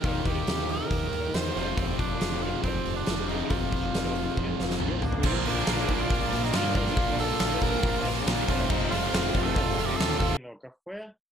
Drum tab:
CC |----------------|----------------|----------------|x---------------|
HH |o-o-o-o-o-o-o-o-|o-o-o-o-o-o-o-o-|o-o-o-o---------|--o-o-o-o-o-o-o-|
SD |----o-------o---|----o-------o---|----o-----oo----|----o-------o--o|
T2 |----------------|----------------|------------o---|----------------|
FT |----------------|----------------|--------------oo|----------------|
BD |o-o-----o-------|o-o-----o-------|o-o-----o-------|o-----o-o-----o-|

CC |----------------|x---------------|
HH |o-o-o-o-o-o-o-o-|--o-o-o-o-o-o-o-|
SD |----o-------o---|----o-------o---|
T2 |----------------|----------------|
FT |----------------|----------------|
BD |o-----o-o-----o-|o-----o-o-----o-|